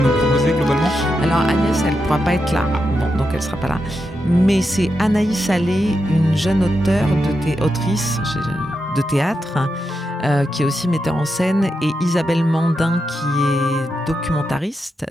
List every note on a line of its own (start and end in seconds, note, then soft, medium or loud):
0.00 1.16 D2 medium
0.00 1.00 D3 medium
0.00 1.17 E4 medium
0.00 1.19 G#4 medium
0.00 0.40 G#4 loud
0.00 0.22 G#4 medium
0.00 2.31 B4 medium
0.00 0.61 B4 loud
0.00 0.40 B4 loud
0.00 0.22 E5 medium
0.04 0.58 D3 medium
0.04 0.22 B3 medium
0.04 0.22 E4 medium
0.04 2.04 B4 medium
0.04 1.18 E5 medium
0.04 0.61 B5 loud
0.23 0.42 G#3 medium
0.23 0.43 G#4 medium
0.23 0.42 B4 medium
0.23 0.42 G#5 medium
0.42 0.62 B3 medium
0.42 0.62 E4 medium
0.42 0.61 G#4 medium
0.42 0.62 E5 medium
0.61 0.81 G#3 medium
0.61 0.98 E4 medium
0.61 0.99 G#4 loud
0.61 1.02 G#4 medium
0.61 0.81 G#4 medium
0.61 0.81 B4 medium
0.61 0.81 G#5 medium
0.61 0.99 G#5 medium
0.79 0.99 B3 medium
0.79 0.99 E4 medium
0.79 0.98 G#4 medium
0.79 0.98 E5 medium
0.99 2.17 D3 medium
0.99 1.19 G#3 medium
0.99 1.17 D4 medium
0.99 1.19 F#4 loud
0.99 1.20 F#4 medium
0.99 1.19 G#4 medium
0.99 1.19 B4 medium
0.99 1.19 F#5 medium
0.99 1.19 G#5 medium
1.06 2.31 G3 medium
1.10 2.33 D4 medium
1.15 3.30 D2 medium
1.15 1.76 C4 medium
1.15 1.76 E4 loud
1.15 2.31 G4 medium
1.15 1.37 D5 medium
1.19 3.30 D2 medium
1.19 1.37 B3 medium
1.19 1.79 E4 medium
1.19 1.37 G4 medium
1.19 1.77 E5 medium
1.19 3.34 G5 medium
1.37 1.58 G3 medium
1.37 1.58 D4 medium
1.37 1.58 B4 medium
1.37 1.58 G5 medium
1.56 1.77 B3 soft
1.56 1.78 G4 medium
1.56 1.77 D5 medium
1.76 1.97 G3 soft
1.76 1.86 B3 medium
1.76 1.96 D4 medium
1.76 1.97 D4 medium
1.76 1.96 B4 medium
1.76 1.97 D5 medium
1.76 1.97 G5 medium
1.95 2.15 B3 soft
1.95 2.37 E4 medium
1.95 2.35 G4 medium
1.95 2.15 G4 soft
1.95 2.38 G4 medium
1.95 2.15 D5 medium
1.95 2.36 G5 medium
2.17 3.46 D3 medium
2.17 2.36 G3 soft
2.17 2.36 D4 soft
2.17 2.36 B4 soft
2.17 2.36 G5 soft
2.23 3.48 C4 soft
2.27 4.66 E4 soft
2.32 2.94 G3 medium
2.32 2.94 C4 medium
2.32 3.91 G4 soft
2.36 2.55 E3 soft
2.36 2.95 C4 medium
2.36 2.55 G4 soft
2.36 2.95 C5 medium
2.36 2.87 E5 soft
2.36 2.55 E5 soft
2.55 2.76 G3 soft
2.55 2.76 E4 soft
2.55 2.75 C5 soft
2.55 2.75 G5 soft
2.75 2.95 E3 soft
2.75 2.95 G4 soft
2.75 2.95 E5 soft
2.95 3.15 G3 soft
2.95 3.15 E4 soft
2.95 3.15 C5 soft
2.95 3.16 F#5 medium
2.95 3.15 G5 soft
3.14 3.33 E3 soft
3.14 3.33 G4 soft
3.14 3.33 E5 soft
3.14 3.32 E5 medium
3.33 3.54 G3 soft
3.33 3.54 E4 soft
3.33 3.53 C5 soft
3.33 3.53 D5 soft
3.33 3.54 G5 soft
3.53 4.05 E1 soft
3.53 4.04 E2 soft
3.53 4.71 E2 soft
3.53 5.79 B3 soft
3.53 4.65 G4 soft
3.53 3.72 B4 soft
3.53 3.71 E5 soft
3.53 3.73 G5 soft
3.72 4.87 B3 soft
3.72 3.91 B4 soft
3.72 3.90 E5 soft
3.72 3.91 G5 soft
3.91 4.71 G4 soft
3.91 4.11 B4 soft
3.91 4.10 E5 soft
3.91 4.11 G5 soft
4.11 4.63 E1 soft
4.11 4.62 E2 soft
4.11 4.49 B4 soft
4.11 4.30 B4 soft
4.11 4.30 E5 soft
4.11 4.30 G5 soft
4.30 4.49 B4 soft
4.30 4.70 E5 soft
4.30 4.49 E5 soft
4.30 4.49 G5 soft
4.50 5.06 B4 soft
4.50 4.68 B4 soft
4.50 4.69 E5 soft
4.50 4.68 G5 soft
4.68 5.20 F#1 soft
4.68 5.19 F#2 medium
4.68 5.85 F#2 soft
4.68 6.99 D4 soft
4.68 4.87 B4 soft
4.68 4.87 D5 soft
4.68 4.86 F#5 soft
4.87 5.85 B3 soft
4.87 5.06 B4 soft
4.87 5.05 D5 soft
4.87 5.06 F#5 soft
5.06 5.26 B4 soft
5.06 5.64 B4 soft
5.06 5.25 D5 soft
5.06 5.25 F#5 soft
5.26 5.77 F#1 soft
5.26 5.76 F#2 soft
5.26 7.18 D4 soft
5.26 5.44 B4 soft
5.26 5.44 D5 soft
5.26 5.44 F#5 soft
5.45 5.63 B4 soft
5.45 5.64 D5 soft
5.45 6.59 D5 soft
5.45 5.64 F#5 soft
5.64 5.83 B4 soft
5.64 5.85 B4 soft
5.64 5.83 D5 soft
5.64 5.83 F#5 soft
5.83 6.34 G1 medium
5.83 6.34 G2 medium
5.83 7.01 G2 soft
5.83 6.96 A#3 soft
5.83 6.01 G4 soft
5.83 6.01 D5 soft
5.83 6.02 A#5 soft
6.02 7.01 A#3 soft
6.02 6.19 G4 soft
6.02 6.21 D5 soft
6.02 6.21 A#5 soft
6.21 6.39 G4 soft
6.21 7.00 G4 soft
6.21 6.40 D5 soft
6.21 6.41 A#5 soft
6.40 6.92 G1 medium
6.40 6.92 G2 medium
6.40 6.59 G4 soft
6.40 6.79 A#4 soft
6.40 6.59 D5 soft
6.40 6.61 A#5 soft
6.60 6.78 G4 soft
6.60 6.78 D5 soft
6.60 8.18 D5 soft
6.60 6.80 A#5 soft
6.79 6.98 G4 soft
6.79 7.01 A#4 soft
6.79 6.98 D5 soft
6.79 6.99 A#5 soft
6.98 7.51 D2 medium
6.98 7.50 D3 medium
6.98 7.59 D3 medium
6.98 7.58 A3 medium
6.98 7.17 F#4 medium
6.98 7.58 F#4 soft
6.98 7.17 D5 soft
6.98 7.17 A5 medium
7.18 7.37 D4 soft
7.18 7.37 F#4 soft
7.18 7.37 D5 soft
7.18 7.37 A5 soft
7.38 7.97 D4 soft
7.38 7.57 F#4 soft
7.38 7.60 F#4 soft
7.38 7.56 D5 soft
7.38 7.57 A5 soft
7.57 8.10 A#1 medium
7.57 8.10 A#2 medium
7.57 8.18 A#2 soft
7.57 7.97 G#3 soft
7.57 7.96 D4 soft
7.57 7.76 F4 soft
7.57 7.76 D5 soft
7.57 7.76 G#5 soft
7.57 7.94 A#5 medium
7.77 8.18 G#3 soft
7.77 7.97 F4 soft
7.77 7.95 D5 soft
7.77 7.95 G#5 soft
7.96 8.18 D4 soft
7.96 8.18 F4 soft
7.96 8.17 F4 soft
7.96 8.16 D5 soft
7.96 8.16 G#5 soft
7.96 8.16 D6 medium
8.16 9.34 D#3 soft
8.16 8.76 D#4 soft
8.16 8.75 G5 soft
8.16 8.55 D#6 medium
8.37 9.12 D#4 soft
8.56 8.93 G4 soft
8.56 8.75 D6 medium
8.74 9.34 A#4 soft
8.74 9.33 D#5 soft
8.74 9.32 D#5 soft
8.74 9.13 C6 medium
8.94 9.34 G4 soft
9.13 9.34 D#4 soft
9.13 9.21 A#5 medium
9.31 11.63 F3 soft
9.31 9.89 F4 soft
9.31 9.92 D5 soft
9.31 9.40 A5 medium
9.51 11.63 C3 soft
9.51 9.89 D6 medium
9.70 10.08 F4 soft
9.89 10.46 A4 soft
9.89 10.48 A4 soft
9.89 10.48 C5 soft
9.89 10.28 A5 medium
10.09 11.02 F4 soft
10.29 10.35 C6 medium
10.46 11.63 A#2 soft
10.46 11.03 A#3 soft
10.46 11.60 C#5 soft
10.46 10.84 C#6 medium
10.66 11.41 A#3 soft
10.85 11.04 C6 medium
11.03 11.63 F4 soft
11.03 11.64 A#4 soft
11.03 11.42 A#5 medium
11.41 14.58 A#3 soft
11.41 11.61 A5 medium
11.59 12.77 D#3 soft
11.59 12.19 D#4 soft
11.59 12.19 D#5 soft
11.59 11.79 G5 medium
11.77 12.56 D#4 soft
11.77 12.17 C6 medium
11.99 12.36 G4 soft
12.16 12.75 G4 soft
12.16 14.58 A#4 soft
12.16 12.77 D5 soft
12.16 12.55 A#5 medium
12.37 12.77 G4 soft
12.56 12.78 D#4 soft
12.56 12.75 D#6 medium
12.74 13.89 A#2 medium
12.74 13.35 A#3 medium
12.74 13.90 C5 soft
12.74 13.12 F6 medium
12.95 13.70 C4 soft
13.13 13.51 D4 soft
13.13 13.32 D#6 medium
13.31 13.91 C4 medium
13.31 14.47 C5 soft
13.31 13.70 D6 medium
13.52 14.28 D4 soft
13.70 14.58 C4 soft
13.70 13.76 C6 medium
13.89 14.58 A#2 medium
13.89 14.47 D4 medium
13.89 14.58 D5 soft
13.89 14.08 A#5 medium
14.09 14.58 F3 soft
14.09 14.47 D#6 medium
14.29 14.58 D4 soft
14.48 14.58 A#3 medium
14.48 14.58 C5 soft
14.48 14.58 A#5 medium